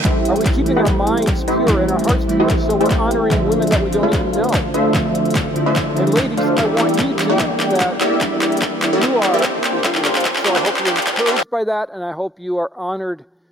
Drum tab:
HH |x---x-xxx---x---x---x-xxx---x---|x---x-xxx---x---x---x-xxx---x---|x---x-xxx---x---x---x-xxx---x---|x---x-xxx---x---x---x-xxx---x---|
CP |x-------x-------x-------x-------|x-------x-------x-------x-------|x-------x-------x-------x-------|x-------x-------x-------x-------|
BD |o-------o-------o-------o-------|o-------o-------o-------o-------|o-------o-------o-------o-------|o-------o-------o-------o-------|

HH |x---x-xxx---x---x---x-xxx---x---|x---x-xxx---x---x---x-xxx---x---|x---x-xxx---x---x---x-xxx---x---|
CP |x---x---x---x---x---x---x---x---|x---x---x---x---x---x---x---x---|x-x-x-x-x-x-x-x-x-x-x-x-x-x-x-x-|
BD |o-------o-------o-------o-------|o-------o-------o-------o-------|o-------o-------o-------o-------|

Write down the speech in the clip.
Are we keeping our minds pure and our hearts pure so we're honoring women that we don't even know? And ladies, I want you to know that you are appreciated. So I hope you're encouraged by that, and I hope you are honored